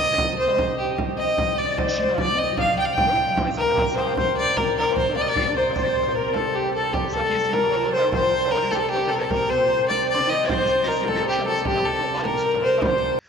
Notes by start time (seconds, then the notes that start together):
Already playing: C3 G3 D#5
0.18 frame drum
0.39 C5
0.59 frame drum
0.78 G4, frame drum
0.98 C3 G3, frame drum
1.18 D#5, frame drum
1.38 frame drum
1.57 D5
1.78 C5, frame drum
1.98 C5, frame drum
2.17 D5, frame drum
2.37 D#5, frame drum
2.57 F5, frame drum
2.77 G5
2.85 F5
2.89 G5
2.97 frame drum
3.17 frame drum
3.37 frame drum
3.58 A#4, frame drum
3.76 A#4, frame drum
3.96 C5
4.16 C5, frame drum
4.37 D5, frame drum
4.57 A#4, frame drum
4.77 A#4
4.97 C5, frame drum
5.16 D5
5.21 D#5
5.28 D5
5.36 frame drum
5.56 C5, frame drum
5.74 C3 G3 C5, frame drum
5.83 D5
5.88 C5
6.11 C5
6.15 A#4, frame drum
6.34 A4, frame drum
6.54 G4, frame drum
6.74 A4
6.93 G4, frame drum
7.13 A4
7.33 frame drum
7.53 A#4, frame drum
7.74 frame drum
7.89 C5 D5
8.12 C5, frame drum
8.32 C5
8.51 A#4, frame drum
8.71 G4 A4, frame drum
8.79 A4
8.91 G4, frame drum
9.09 A4
9.15 A#4
9.21 A4
9.29 A#4, frame drum
9.50 C5, frame drum
9.70 frame drum
9.88 D5, frame drum
10.08 D5, frame drum
10.14 C5
10.19 D5
10.29 D#5, frame drum
10.48 C3 G3 C5, frame drum
10.87 A#4, frame drum
11.07 A4, frame drum
11.27 G4, frame drum
11.46 A4
11.65 G4, frame drum
11.85 A4
12.05 frame drum
12.23 A#4, frame drum
12.44 A#4, frame drum
12.63 C5
12.82 C5, frame drum